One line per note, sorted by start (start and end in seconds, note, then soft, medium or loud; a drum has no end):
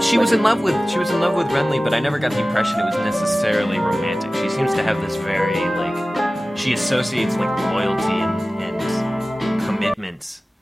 0.00 0.66 A#2 soft
0.00 0.24 G3 medium
0.00 0.24 C#4 medium
0.00 0.24 E4 medium
0.00 0.30 A#4 medium
0.07 0.45 A#1 medium
0.07 closed hi-hat soft
0.07 shaker soft
0.26 0.65 G3 medium
0.26 0.65 C#4 medium
0.26 0.65 E4 medium
0.26 cross-stick medium
0.26 closed hi-hat soft
0.26 shaker medium
0.47 0.66 D#2 loud
0.47 closed hi-hat soft
0.47 shaker soft
0.68 1.45 G#1 medium
0.68 1.47 G#3 medium
0.68 0.94 C4 medium
0.68 0.94 G4 soft
0.68 0.95 A#4 medium
0.68 kick soft
0.68 closed hi-hat soft
0.68 shaker medium
0.73 0.89 G#4 medium
0.88 closed hi-hat soft
0.88 shaker soft
0.93 1.15 C5 medium
1.08 1.46 C4 medium
1.08 1.46 G4 medium
1.08 1.46 A#4 medium
1.08 cross-stick soft
1.08 closed hi-hat soft
1.08 shaker medium
1.13 1.31 D5 medium
1.28 closed hi-hat soft
1.28 shaker soft
1.33 1.56 G#4 medium
1.49 1.68 D#2 medium
1.49 2.28 D#3 medium
1.49 2.04 C4 soft
1.49 2.04 G4 medium
1.49 2.04 A#4 medium
1.49 kick soft
1.49 cross-stick medium
1.49 closed hi-hat soft
1.49 shaker medium
1.55 1.92 C5 medium
1.69 2.07 D#2 medium
1.69 closed hi-hat soft
1.69 shaker soft
1.89 closed hi-hat soft
1.89 shaker medium
2.09 2.29 G#1 loud
2.09 closed hi-hat soft
2.09 shaker soft
2.30 3.08 A#1 medium
2.30 3.10 A#2 medium
2.30 2.88 G#3 medium
2.30 2.88 C4 medium
2.30 2.89 D4 medium
2.30 kick medium
2.30 cross-stick medium
2.30 closed hi-hat soft
2.30 shaker medium
2.35 2.52 C5 medium
2.51 2.76 E5 medium
2.51 closed hi-hat soft
2.51 shaker soft
2.71 closed hi-hat soft
2.71 shaker medium
2.75 2.92 F5 medium
2.91 3.49 G#3 medium
2.91 3.49 C4 medium
2.91 3.49 D4 medium
2.91 3.15 C5 medium
2.91 kick soft
2.91 cross-stick soft
2.91 closed hi-hat soft
2.91 shaker soft
3.11 3.30 F2 medium
3.11 3.91 F3 soft
3.11 3.53 D5 medium
3.11 kick medium
3.11 closed hi-hat soft
3.11 shaker medium
3.32 3.69 F2 medium
3.32 closed hi-hat soft
3.32 shaker soft
3.52 3.91 G#3 medium
3.52 3.91 C4 medium
3.52 3.91 D4 medium
3.52 cross-stick medium
3.52 closed hi-hat soft
3.52 shaker medium
3.72 3.91 A#1 medium
3.72 3.98 A#4 medium
3.72 kick medium
3.72 closed hi-hat soft
3.72 shaker soft
3.92 4.70 A1 medium
3.92 4.72 A2 medium
3.92 4.19 G3 medium
3.92 4.19 C4 soft
3.92 4.19 D4 medium
3.92 5.53 G4 medium
3.92 5.53 C5 medium
3.92 5.53 B5 medium
3.92 5.53 D6 medium
3.92 kick medium
3.92 closed hi-hat soft
3.92 shaker medium
3.96 4.15 B4 medium
4.12 closed hi-hat soft
4.12 shaker soft
4.16 4.52 E4 medium
4.33 4.71 G3 medium
4.33 4.71 C4 medium
4.33 4.71 D4 medium
4.33 cross-stick medium
4.33 closed hi-hat soft
4.33 shaker medium
4.54 closed hi-hat soft
4.54 shaker soft
4.58 4.75 G4 medium
4.73 4.93 E2 medium
4.73 5.53 E3 medium
4.73 5.52 G3 medium
4.73 5.52 C4 medium
4.73 5.53 D4 medium
4.73 kick medium
4.73 cross-stick medium
4.73 closed hi-hat soft
4.73 shaker medium
4.94 5.32 E2 medium
4.94 closed hi-hat soft
4.94 shaker soft
5.14 closed hi-hat soft
5.14 shaker medium
5.34 5.53 A1 medium
5.34 closed hi-hat soft
5.34 shaker soft
5.39 5.61 B4 medium
5.54 6.32 F1 medium
5.54 6.15 F3 medium
5.54 6.12 C4 medium
5.54 6.13 D#4 soft
5.54 7.16 G#4 medium
5.54 6.13 G#4 medium
5.54 6.35 F5 medium
5.54 6.35 D#6 medium
5.54 kick medium
5.54 cross-stick medium
5.54 closed hi-hat soft
5.54 shaker medium
5.59 5.80 C5 medium
5.75 6.17 F4 medium
5.75 closed hi-hat soft
5.75 shaker soft
5.95 closed hi-hat soft
5.95 shaker medium
6.15 6.73 G#3 medium
6.15 6.73 C4 medium
6.15 6.74 D4 medium
6.15 6.30 G#4 medium
6.15 cross-stick medium
6.15 closed hi-hat soft
6.15 shaker soft
6.35 6.55 A#1 medium
6.35 7.15 A#2 soft
6.35 7.17 D5 medium
6.35 7.16 C6 medium
6.35 kick medium
6.35 closed hi-hat soft
6.35 shaker medium
6.55 6.94 F2 loud
6.55 closed hi-hat soft
6.55 shaker soft
6.76 7.04 G#3 medium
6.76 7.04 C4 medium
6.76 7.04 D4 medium
6.76 cross-stick medium
6.76 closed hi-hat soft
6.76 shaker medium
6.96 7.16 A#1 loud
6.96 closed hi-hat soft
6.96 shaker soft
7.16 7.94 C2 medium
7.16 7.96 C3 medium
7.16 7.43 G3 medium
7.16 7.43 A3 medium
7.16 7.44 E4 medium
7.16 9.94 A4 medium
7.16 9.94 E5 medium
7.16 9.94 C6 medium
7.16 kick medium
7.16 closed hi-hat soft
7.16 shaker medium
7.37 7.64 C4 medium
7.37 closed hi-hat soft
7.37 shaker soft
7.57 7.95 G3 medium
7.57 7.95 A3 medium
7.57 7.95 E4 medium
7.57 cross-stick medium
7.57 closed hi-hat soft
7.57 shaker medium
7.63 7.80 E4 medium
7.77 closed hi-hat soft
7.77 shaker soft
7.82 8.04 G4 medium
7.98 8.17 G2 medium
7.98 8.77 G2 medium
7.98 8.76 G3 medium
7.98 8.76 A3 medium
7.98 8.76 E4 medium
7.98 kick medium
7.98 cross-stick medium
7.98 closed hi-hat soft
7.98 shaker medium
8.02 8.20 A4 medium
8.18 8.56 G2 medium
8.18 8.32 E4 medium
8.18 closed hi-hat soft
8.18 shaker soft
8.38 closed hi-hat soft
8.38 shaker medium
8.59 8.78 C2 medium
8.59 closed hi-hat soft
8.59 shaker soft
8.79 9.56 C2 loud
8.79 9.59 C3 medium
8.79 9.20 G3 medium
8.79 9.20 A3 medium
8.79 9.21 E4 medium
8.79 kick medium
8.79 cross-stick soft
8.79 closed hi-hat soft
8.79 shaker medium
8.99 closed hi-hat soft
8.99 shaker soft
9.20 closed hi-hat soft
9.20 shaker medium
9.40 9.57 G3 medium
9.40 9.58 A3 medium
9.40 9.58 E4 medium
9.40 kick soft
9.40 cross-stick soft
9.40 closed hi-hat soft
9.40 shaker soft
9.60 9.79 G2 medium
9.60 9.94 G2 medium
9.60 9.87 G3 medium
9.60 9.87 A3 medium
9.60 9.87 E4 medium
9.60 kick medium
9.60 closed hi-hat soft
9.60 shaker medium
9.80 9.94 G2 loud
9.80 closed hi-hat soft
9.80 shaker soft
9.84 9.94 D5 medium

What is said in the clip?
she Like was in it- love with she was in love with Renly, but I never got the impression it was necessarily romantic. She seems to have this very like she associates like loyalty and and commitment